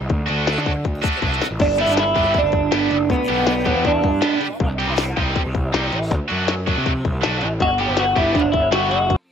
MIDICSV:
0, 0, Header, 1, 5, 480
1, 0, Start_track
1, 0, Key_signature, 1, "major"
1, 0, Tempo, 375469
1, 118, Time_signature, 4, 2, 24, 8
1, 11715, End_track
2, 0, Start_track
2, 0, Title_t, "Clean electric guitar"
2, 0, Program_c, 0, 27
2, 2065, Note_on_c, 0, 62, 88
2, 2275, Note_off_c, 0, 62, 0
2, 2313, Note_on_c, 0, 64, 85
2, 2447, Note_on_c, 0, 62, 70
2, 2448, Note_off_c, 0, 64, 0
2, 2526, Note_off_c, 0, 62, 0
2, 2547, Note_on_c, 0, 64, 81
2, 3025, Note_off_c, 0, 64, 0
2, 3048, Note_on_c, 0, 62, 78
2, 3974, Note_off_c, 0, 62, 0
2, 3979, Note_on_c, 0, 59, 75
2, 4415, Note_off_c, 0, 59, 0
2, 4443, Note_on_c, 0, 59, 74
2, 4934, Note_off_c, 0, 59, 0
2, 4944, Note_on_c, 0, 62, 70
2, 5600, Note_off_c, 0, 62, 0
2, 9743, Note_on_c, 0, 66, 97
2, 9953, Note_off_c, 0, 66, 0
2, 9981, Note_on_c, 0, 67, 86
2, 10215, Note_off_c, 0, 67, 0
2, 10221, Note_on_c, 0, 66, 86
2, 10453, Note_on_c, 0, 64, 79
2, 10455, Note_off_c, 0, 66, 0
2, 10685, Note_off_c, 0, 64, 0
2, 10685, Note_on_c, 0, 62, 81
2, 10891, Note_on_c, 0, 64, 72
2, 10927, Note_off_c, 0, 62, 0
2, 11143, Note_off_c, 0, 64, 0
2, 11148, Note_on_c, 0, 66, 81
2, 11378, Note_off_c, 0, 66, 0
2, 11393, Note_on_c, 0, 66, 75
2, 11715, Note_off_c, 0, 66, 0
2, 11715, End_track
3, 0, Start_track
3, 0, Title_t, "Distorted electric guitar"
3, 0, Program_c, 1, 30
3, 335, Note_on_c, 1, 66, 81
3, 342, Note_on_c, 1, 62, 77
3, 352, Note_on_c, 1, 50, 64
3, 352, Note_on_c, 1, 57, 67
3, 571, Note_off_c, 1, 50, 0
3, 577, Note_off_c, 1, 57, 0
3, 579, Note_off_c, 1, 62, 0
3, 586, Note_off_c, 1, 66, 0
3, 587, Note_on_c, 1, 50, 60
3, 592, Note_on_c, 1, 57, 66
3, 594, Note_on_c, 1, 62, 66
3, 602, Note_on_c, 1, 66, 64
3, 903, Note_off_c, 1, 50, 0
3, 906, Note_off_c, 1, 57, 0
3, 907, Note_off_c, 1, 62, 0
3, 911, Note_off_c, 1, 66, 0
3, 1304, Note_on_c, 1, 66, 82
3, 1313, Note_on_c, 1, 57, 69
3, 1314, Note_on_c, 1, 62, 73
3, 1323, Note_on_c, 1, 50, 66
3, 1532, Note_off_c, 1, 50, 0
3, 1540, Note_off_c, 1, 57, 0
3, 1544, Note_off_c, 1, 62, 0
3, 1545, Note_off_c, 1, 66, 0
3, 1547, Note_on_c, 1, 50, 59
3, 1555, Note_on_c, 1, 57, 66
3, 1560, Note_on_c, 1, 62, 65
3, 1560, Note_on_c, 1, 66, 75
3, 1864, Note_off_c, 1, 50, 0
3, 1867, Note_off_c, 1, 57, 0
3, 1870, Note_off_c, 1, 62, 0
3, 1870, Note_off_c, 1, 66, 0
3, 2283, Note_on_c, 1, 67, 75
3, 2285, Note_on_c, 1, 62, 73
3, 2290, Note_on_c, 1, 59, 64
3, 2301, Note_on_c, 1, 55, 60
3, 2592, Note_off_c, 1, 67, 0
3, 2593, Note_off_c, 1, 62, 0
3, 2595, Note_off_c, 1, 59, 0
3, 2600, Note_off_c, 1, 55, 0
3, 2758, Note_on_c, 1, 67, 84
3, 2765, Note_on_c, 1, 59, 68
3, 2768, Note_on_c, 1, 62, 77
3, 2773, Note_on_c, 1, 55, 67
3, 3069, Note_off_c, 1, 67, 0
3, 3072, Note_off_c, 1, 59, 0
3, 3074, Note_off_c, 1, 62, 0
3, 3076, Note_off_c, 1, 55, 0
3, 3470, Note_on_c, 1, 55, 74
3, 3481, Note_on_c, 1, 59, 78
3, 3484, Note_on_c, 1, 67, 78
3, 3488, Note_on_c, 1, 62, 77
3, 3785, Note_off_c, 1, 55, 0
3, 3790, Note_off_c, 1, 59, 0
3, 3792, Note_off_c, 1, 67, 0
3, 3794, Note_off_c, 1, 62, 0
3, 4192, Note_on_c, 1, 67, 80
3, 4196, Note_on_c, 1, 62, 73
3, 4206, Note_on_c, 1, 59, 70
3, 4207, Note_on_c, 1, 55, 61
3, 4506, Note_off_c, 1, 67, 0
3, 4508, Note_off_c, 1, 62, 0
3, 4513, Note_off_c, 1, 59, 0
3, 4514, Note_off_c, 1, 55, 0
3, 4671, Note_on_c, 1, 67, 78
3, 4678, Note_on_c, 1, 59, 71
3, 4678, Note_on_c, 1, 62, 74
3, 4688, Note_on_c, 1, 55, 68
3, 4985, Note_off_c, 1, 67, 0
3, 4989, Note_off_c, 1, 59, 0
3, 4989, Note_off_c, 1, 62, 0
3, 4994, Note_off_c, 1, 55, 0
3, 5385, Note_on_c, 1, 55, 85
3, 5392, Note_on_c, 1, 59, 77
3, 5395, Note_on_c, 1, 62, 80
3, 5402, Note_on_c, 1, 67, 79
3, 5703, Note_off_c, 1, 55, 0
3, 5706, Note_off_c, 1, 59, 0
3, 5707, Note_off_c, 1, 62, 0
3, 5711, Note_off_c, 1, 67, 0
3, 6115, Note_on_c, 1, 67, 81
3, 6121, Note_on_c, 1, 63, 72
3, 6126, Note_on_c, 1, 60, 65
3, 6137, Note_on_c, 1, 55, 66
3, 6427, Note_off_c, 1, 67, 0
3, 6431, Note_off_c, 1, 63, 0
3, 6433, Note_off_c, 1, 60, 0
3, 6438, Note_off_c, 1, 55, 0
3, 6603, Note_on_c, 1, 67, 86
3, 6606, Note_on_c, 1, 63, 78
3, 6616, Note_on_c, 1, 55, 71
3, 6617, Note_on_c, 1, 60, 80
3, 6912, Note_off_c, 1, 67, 0
3, 6913, Note_off_c, 1, 63, 0
3, 6918, Note_off_c, 1, 55, 0
3, 6919, Note_off_c, 1, 60, 0
3, 7319, Note_on_c, 1, 55, 71
3, 7330, Note_on_c, 1, 60, 73
3, 7335, Note_on_c, 1, 63, 83
3, 7343, Note_on_c, 1, 67, 80
3, 7629, Note_off_c, 1, 55, 0
3, 7635, Note_off_c, 1, 60, 0
3, 7637, Note_off_c, 1, 63, 0
3, 7642, Note_off_c, 1, 67, 0
3, 8027, Note_on_c, 1, 66, 83
3, 8035, Note_on_c, 1, 62, 71
3, 8039, Note_on_c, 1, 57, 58
3, 8047, Note_on_c, 1, 54, 60
3, 8344, Note_off_c, 1, 66, 0
3, 8347, Note_off_c, 1, 62, 0
3, 8349, Note_off_c, 1, 57, 0
3, 8354, Note_off_c, 1, 54, 0
3, 8522, Note_on_c, 1, 66, 78
3, 8530, Note_on_c, 1, 62, 74
3, 8538, Note_on_c, 1, 57, 72
3, 8542, Note_on_c, 1, 54, 61
3, 8831, Note_off_c, 1, 66, 0
3, 8835, Note_off_c, 1, 62, 0
3, 8839, Note_off_c, 1, 57, 0
3, 8841, Note_off_c, 1, 54, 0
3, 9224, Note_on_c, 1, 54, 66
3, 9232, Note_on_c, 1, 57, 75
3, 9238, Note_on_c, 1, 62, 73
3, 9246, Note_on_c, 1, 66, 78
3, 9542, Note_off_c, 1, 54, 0
3, 9546, Note_off_c, 1, 57, 0
3, 9549, Note_off_c, 1, 62, 0
3, 9553, Note_off_c, 1, 66, 0
3, 9951, Note_on_c, 1, 62, 71
3, 9952, Note_on_c, 1, 67, 77
3, 9960, Note_on_c, 1, 59, 68
3, 9966, Note_on_c, 1, 55, 66
3, 10265, Note_off_c, 1, 62, 0
3, 10266, Note_off_c, 1, 67, 0
3, 10270, Note_off_c, 1, 59, 0
3, 10273, Note_off_c, 1, 55, 0
3, 10428, Note_on_c, 1, 67, 75
3, 10437, Note_on_c, 1, 62, 74
3, 10438, Note_on_c, 1, 59, 70
3, 10441, Note_on_c, 1, 55, 64
3, 10744, Note_off_c, 1, 67, 0
3, 10748, Note_off_c, 1, 62, 0
3, 10749, Note_off_c, 1, 59, 0
3, 10750, Note_off_c, 1, 55, 0
3, 11142, Note_on_c, 1, 55, 81
3, 11152, Note_on_c, 1, 59, 78
3, 11156, Note_on_c, 1, 62, 79
3, 11160, Note_on_c, 1, 67, 76
3, 11461, Note_off_c, 1, 55, 0
3, 11466, Note_off_c, 1, 59, 0
3, 11468, Note_off_c, 1, 62, 0
3, 11470, Note_off_c, 1, 67, 0
3, 11715, End_track
4, 0, Start_track
4, 0, Title_t, "Picked electric bass"
4, 0, Program_c, 2, 34
4, 7, Note_on_c, 2, 36, 70
4, 109, Note_off_c, 2, 36, 0
4, 133, Note_on_c, 2, 38, 93
4, 338, Note_off_c, 2, 38, 0
4, 380, Note_on_c, 2, 38, 73
4, 744, Note_off_c, 2, 38, 0
4, 744, Note_on_c, 2, 50, 72
4, 1087, Note_off_c, 2, 50, 0
4, 1087, Note_on_c, 2, 38, 76
4, 1295, Note_off_c, 2, 38, 0
4, 1571, Note_on_c, 2, 36, 73
4, 1777, Note_off_c, 2, 36, 0
4, 1925, Note_on_c, 2, 33, 62
4, 2027, Note_off_c, 2, 33, 0
4, 2044, Note_on_c, 2, 31, 90
4, 2359, Note_off_c, 2, 31, 0
4, 2396, Note_on_c, 2, 31, 75
4, 2715, Note_off_c, 2, 31, 0
4, 2762, Note_on_c, 2, 31, 74
4, 2972, Note_off_c, 2, 31, 0
4, 3106, Note_on_c, 2, 31, 74
4, 3429, Note_off_c, 2, 31, 0
4, 3485, Note_on_c, 2, 31, 77
4, 3694, Note_off_c, 2, 31, 0
4, 3723, Note_on_c, 2, 30, 65
4, 3961, Note_on_c, 2, 38, 95
4, 3980, Note_off_c, 2, 30, 0
4, 4065, Note_off_c, 2, 38, 0
4, 4202, Note_on_c, 2, 35, 75
4, 4731, Note_off_c, 2, 35, 0
4, 4798, Note_on_c, 2, 40, 67
4, 5116, Note_off_c, 2, 40, 0
4, 5162, Note_on_c, 2, 43, 70
4, 5372, Note_off_c, 2, 43, 0
4, 5896, Note_on_c, 2, 36, 90
4, 6206, Note_off_c, 2, 36, 0
4, 6230, Note_on_c, 2, 36, 78
4, 6552, Note_off_c, 2, 36, 0
4, 6618, Note_on_c, 2, 36, 74
4, 6821, Note_off_c, 2, 36, 0
4, 6984, Note_on_c, 2, 36, 75
4, 7290, Note_off_c, 2, 36, 0
4, 7336, Note_on_c, 2, 36, 86
4, 7540, Note_off_c, 2, 36, 0
4, 7579, Note_on_c, 2, 33, 71
4, 7812, Note_off_c, 2, 33, 0
4, 7812, Note_on_c, 2, 38, 89
4, 7911, Note_off_c, 2, 38, 0
4, 8070, Note_on_c, 2, 42, 76
4, 8587, Note_off_c, 2, 42, 0
4, 8661, Note_on_c, 2, 48, 68
4, 8969, Note_off_c, 2, 48, 0
4, 9015, Note_on_c, 2, 36, 69
4, 9222, Note_off_c, 2, 36, 0
4, 9281, Note_on_c, 2, 35, 63
4, 9477, Note_off_c, 2, 35, 0
4, 9508, Note_on_c, 2, 33, 70
4, 9709, Note_off_c, 2, 33, 0
4, 9730, Note_on_c, 2, 31, 86
4, 10043, Note_off_c, 2, 31, 0
4, 10092, Note_on_c, 2, 31, 76
4, 10404, Note_off_c, 2, 31, 0
4, 10435, Note_on_c, 2, 31, 73
4, 10648, Note_off_c, 2, 31, 0
4, 10792, Note_on_c, 2, 31, 75
4, 11113, Note_off_c, 2, 31, 0
4, 11149, Note_on_c, 2, 31, 74
4, 11365, Note_off_c, 2, 31, 0
4, 11410, Note_on_c, 2, 30, 72
4, 11645, Note_on_c, 2, 38, 93
4, 11664, Note_off_c, 2, 30, 0
4, 11715, Note_off_c, 2, 38, 0
4, 11715, End_track
5, 0, Start_track
5, 0, Title_t, "Drums"
5, 124, Note_on_c, 9, 42, 68
5, 127, Note_on_c, 9, 36, 86
5, 252, Note_off_c, 9, 42, 0
5, 255, Note_off_c, 9, 36, 0
5, 363, Note_on_c, 9, 42, 49
5, 491, Note_off_c, 9, 42, 0
5, 604, Note_on_c, 9, 42, 71
5, 605, Note_on_c, 9, 38, 87
5, 732, Note_off_c, 9, 42, 0
5, 733, Note_off_c, 9, 38, 0
5, 847, Note_on_c, 9, 36, 71
5, 847, Note_on_c, 9, 42, 48
5, 975, Note_off_c, 9, 36, 0
5, 975, Note_off_c, 9, 42, 0
5, 1085, Note_on_c, 9, 42, 63
5, 1086, Note_on_c, 9, 36, 72
5, 1213, Note_off_c, 9, 42, 0
5, 1214, Note_off_c, 9, 36, 0
5, 1327, Note_on_c, 9, 36, 79
5, 1327, Note_on_c, 9, 42, 49
5, 1455, Note_off_c, 9, 36, 0
5, 1455, Note_off_c, 9, 42, 0
5, 1562, Note_on_c, 9, 42, 65
5, 1564, Note_on_c, 9, 36, 50
5, 1690, Note_off_c, 9, 42, 0
5, 1692, Note_off_c, 9, 36, 0
5, 1808, Note_on_c, 9, 42, 48
5, 1810, Note_on_c, 9, 38, 61
5, 1936, Note_off_c, 9, 42, 0
5, 1937, Note_off_c, 9, 38, 0
5, 2041, Note_on_c, 9, 42, 67
5, 2041, Note_on_c, 9, 49, 73
5, 2044, Note_on_c, 9, 36, 91
5, 2169, Note_off_c, 9, 42, 0
5, 2169, Note_off_c, 9, 49, 0
5, 2172, Note_off_c, 9, 36, 0
5, 2282, Note_on_c, 9, 42, 57
5, 2410, Note_off_c, 9, 42, 0
5, 2521, Note_on_c, 9, 42, 74
5, 2522, Note_on_c, 9, 38, 90
5, 2649, Note_off_c, 9, 42, 0
5, 2650, Note_off_c, 9, 38, 0
5, 2756, Note_on_c, 9, 42, 53
5, 2759, Note_on_c, 9, 36, 65
5, 2884, Note_off_c, 9, 42, 0
5, 2887, Note_off_c, 9, 36, 0
5, 2994, Note_on_c, 9, 42, 67
5, 2997, Note_on_c, 9, 36, 73
5, 3122, Note_off_c, 9, 42, 0
5, 3125, Note_off_c, 9, 36, 0
5, 3223, Note_on_c, 9, 42, 56
5, 3234, Note_on_c, 9, 36, 77
5, 3351, Note_off_c, 9, 42, 0
5, 3362, Note_off_c, 9, 36, 0
5, 3475, Note_on_c, 9, 42, 77
5, 3476, Note_on_c, 9, 38, 92
5, 3603, Note_off_c, 9, 42, 0
5, 3604, Note_off_c, 9, 38, 0
5, 3718, Note_on_c, 9, 42, 48
5, 3846, Note_off_c, 9, 42, 0
5, 3961, Note_on_c, 9, 36, 86
5, 3969, Note_on_c, 9, 42, 65
5, 4089, Note_off_c, 9, 36, 0
5, 4097, Note_off_c, 9, 42, 0
5, 4194, Note_on_c, 9, 42, 54
5, 4322, Note_off_c, 9, 42, 0
5, 4431, Note_on_c, 9, 42, 72
5, 4432, Note_on_c, 9, 38, 93
5, 4559, Note_off_c, 9, 42, 0
5, 4560, Note_off_c, 9, 38, 0
5, 4678, Note_on_c, 9, 36, 70
5, 4678, Note_on_c, 9, 42, 44
5, 4805, Note_off_c, 9, 36, 0
5, 4806, Note_off_c, 9, 42, 0
5, 4918, Note_on_c, 9, 42, 71
5, 4920, Note_on_c, 9, 36, 76
5, 5046, Note_off_c, 9, 42, 0
5, 5048, Note_off_c, 9, 36, 0
5, 5161, Note_on_c, 9, 36, 76
5, 5161, Note_on_c, 9, 42, 54
5, 5289, Note_off_c, 9, 36, 0
5, 5289, Note_off_c, 9, 42, 0
5, 5393, Note_on_c, 9, 42, 67
5, 5394, Note_on_c, 9, 38, 92
5, 5521, Note_off_c, 9, 42, 0
5, 5522, Note_off_c, 9, 38, 0
5, 5636, Note_on_c, 9, 42, 52
5, 5764, Note_off_c, 9, 42, 0
5, 5883, Note_on_c, 9, 36, 93
5, 5883, Note_on_c, 9, 42, 65
5, 6011, Note_off_c, 9, 36, 0
5, 6011, Note_off_c, 9, 42, 0
5, 6136, Note_on_c, 9, 42, 59
5, 6264, Note_off_c, 9, 42, 0
5, 6365, Note_on_c, 9, 42, 75
5, 6366, Note_on_c, 9, 38, 98
5, 6493, Note_off_c, 9, 42, 0
5, 6494, Note_off_c, 9, 38, 0
5, 6608, Note_on_c, 9, 42, 53
5, 6609, Note_on_c, 9, 36, 71
5, 6736, Note_off_c, 9, 42, 0
5, 6737, Note_off_c, 9, 36, 0
5, 6848, Note_on_c, 9, 42, 74
5, 6849, Note_on_c, 9, 36, 73
5, 6976, Note_off_c, 9, 36, 0
5, 6976, Note_off_c, 9, 42, 0
5, 7091, Note_on_c, 9, 36, 76
5, 7095, Note_on_c, 9, 42, 60
5, 7219, Note_off_c, 9, 36, 0
5, 7223, Note_off_c, 9, 42, 0
5, 7336, Note_on_c, 9, 42, 73
5, 7338, Note_on_c, 9, 38, 93
5, 7464, Note_off_c, 9, 42, 0
5, 7465, Note_off_c, 9, 38, 0
5, 7576, Note_on_c, 9, 42, 58
5, 7704, Note_off_c, 9, 42, 0
5, 7812, Note_on_c, 9, 36, 86
5, 7817, Note_on_c, 9, 42, 68
5, 7940, Note_off_c, 9, 36, 0
5, 7945, Note_off_c, 9, 42, 0
5, 8055, Note_on_c, 9, 42, 51
5, 8183, Note_off_c, 9, 42, 0
5, 8284, Note_on_c, 9, 42, 69
5, 8285, Note_on_c, 9, 38, 97
5, 8412, Note_off_c, 9, 42, 0
5, 8413, Note_off_c, 9, 38, 0
5, 8532, Note_on_c, 9, 36, 72
5, 8534, Note_on_c, 9, 42, 52
5, 8659, Note_off_c, 9, 36, 0
5, 8662, Note_off_c, 9, 42, 0
5, 8770, Note_on_c, 9, 36, 72
5, 8773, Note_on_c, 9, 42, 66
5, 8898, Note_off_c, 9, 36, 0
5, 8900, Note_off_c, 9, 42, 0
5, 9012, Note_on_c, 9, 36, 78
5, 9013, Note_on_c, 9, 42, 49
5, 9140, Note_off_c, 9, 36, 0
5, 9141, Note_off_c, 9, 42, 0
5, 9247, Note_on_c, 9, 42, 69
5, 9248, Note_on_c, 9, 38, 92
5, 9375, Note_off_c, 9, 42, 0
5, 9376, Note_off_c, 9, 38, 0
5, 9474, Note_on_c, 9, 42, 50
5, 9602, Note_off_c, 9, 42, 0
5, 9719, Note_on_c, 9, 42, 64
5, 9721, Note_on_c, 9, 36, 88
5, 9846, Note_off_c, 9, 42, 0
5, 9849, Note_off_c, 9, 36, 0
5, 9951, Note_on_c, 9, 42, 53
5, 10079, Note_off_c, 9, 42, 0
5, 10186, Note_on_c, 9, 42, 73
5, 10187, Note_on_c, 9, 38, 94
5, 10314, Note_off_c, 9, 42, 0
5, 10315, Note_off_c, 9, 38, 0
5, 10435, Note_on_c, 9, 36, 71
5, 10439, Note_on_c, 9, 42, 53
5, 10563, Note_off_c, 9, 36, 0
5, 10566, Note_off_c, 9, 42, 0
5, 10673, Note_on_c, 9, 36, 72
5, 10676, Note_on_c, 9, 42, 73
5, 10801, Note_off_c, 9, 36, 0
5, 10804, Note_off_c, 9, 42, 0
5, 10912, Note_on_c, 9, 42, 55
5, 10914, Note_on_c, 9, 36, 75
5, 11040, Note_off_c, 9, 42, 0
5, 11042, Note_off_c, 9, 36, 0
5, 11151, Note_on_c, 9, 42, 77
5, 11153, Note_on_c, 9, 38, 97
5, 11279, Note_off_c, 9, 42, 0
5, 11280, Note_off_c, 9, 38, 0
5, 11393, Note_on_c, 9, 42, 57
5, 11521, Note_off_c, 9, 42, 0
5, 11634, Note_on_c, 9, 36, 91
5, 11642, Note_on_c, 9, 42, 70
5, 11715, Note_off_c, 9, 36, 0
5, 11715, Note_off_c, 9, 42, 0
5, 11715, End_track
0, 0, End_of_file